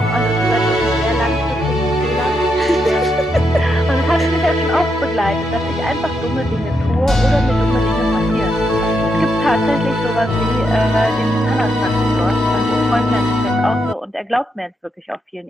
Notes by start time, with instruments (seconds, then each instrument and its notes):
Already playing: harp E4 E5 E6
0.00 double bass section A1, timpani A2, harp A2, viola section E4, cello section A4, violin section A4 C#5, flute section F#5
0.21 harp E3
0.41 harp A3, cello section F#4
0.61 harp E4
0.81 double bass section C#2, cello section E4, harp C#5
1.00 harp A4
1.20 harp E5, flute section G#5
1.40 harp C#6
1.60 double bass section D2, harp D3, viola section F#4, cello section F#4, violin section A4 D5, flute section A5
1.80 harp D4
2.01 harp A3, cello section G#4
2.21 harp F#4
2.43 cello section F#4, harp D5
2.65 harp A4
2.88 flute section F#5, harp F#5
3.12 harp D6
3.34 double bass section E2, timpani E2, harp E3, viola section E4, cello section E4, violin section A4 B4, flute section E5
3.60 harp A3
3.84 harp E4
4.07 harp B4
4.31 harp A4
4.54 harp E5
4.78 harp B5
5.01 harp A5
5.24 double bass section E2, timpani E2, harp E3, viola section E4, violin section G#4 B4
5.33 timpani E2
5.41 timpani E2
5.49 timpani E2, harp G#3
5.58 timpani E2
5.67 timpani E2
5.73 timpani E2, harp E4
5.85 timpani E2
5.94 timpani E2, harp B4
6.02 timpani E2
6.11 timpani E2
6.18 timpani E2, harp G#4
6.28 timpani E2
6.36 timpani E2
6.41 timpani E2, harp E5
6.53 timpani E2
6.62 timpani E2, harp B5
6.71 timpani E2
6.78 timpani E2
6.87 timpani E2, harp G#5
6.94 timpani E2
7.06 double bass section A1, cello section A2, harp A2, bassoon E3, french horn section A3 E4, oboe F#5, concert bass drum, crash
7.10 flute section A5
7.37 harp E3
7.49 viola section E4, violin section A4 A5, oboe E5
7.64 harp A3
7.71 oboe C#5
7.91 double bass section A1, cello section A2, harp E4, oboe D5
8.12 oboe C#5
8.19 harp E3
8.30 viola section E4, oboe A4, violin section A4 A5
8.45 harp A3
8.51 oboe B4
8.69 double bass section A1, harp A2, cello section A2, oboe C#5
8.96 harp E3
9.10 viola section E4, violin section A4 A5
9.23 harp A3
9.48 double bass section A1, cello section A2, harp E4, oboe B4
9.76 harp E3
9.88 viola section E4, violin section A4 A5
10.02 harp A3
10.26 double bass section A1, harp A2, timpani A2, cello section A2, bassoon D#3, french horn section B3 D#4, viola section D#4, violin section F#4 B5, oboe A4, flute section B5
10.54 harp A3
10.65 viola section D#4, violin section F#4 B5, oboe B4
10.81 harp B3
11.05 double bass section A1, cello section A2, harp D#4, oboe C#5
11.34 harp A3
11.45 viola section D#4, violin section F#4 B5, oboe B4
11.59 harp B3
11.85 double bass section A1, harp A2, cello section A2, oboe A4
12.14 harp A3
12.27 viola section D#4, violin section F#4 B5
12.41 harp B3
12.67 double bass section A1, cello section A2, harp D#4
12.93 harp A3
13.06 viola section D#4, violin section F#4 B5
13.20 harp B3
13.46 double bass section G#1, harp G#2, cello section G#2, bassoon E3, french horn section E4, oboe F#5
13.73 harp G#3
13.85 viola section B3, violin section E4 B5, oboe E5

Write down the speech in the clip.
Und das ist etwas mit sehr langfristigen Fehlern. Ja. Und es hat mich ja schon oft begleitet, dass ich einfach dumme Dinge tue oder mir dumme Dinge passieren. Es Mhm. gibt tatsächlich sowas wie äh, den Hanan-Faktor. Mein Freund nennt es jetzt auch so und er glaubt mir jetzt wirklich auf vielen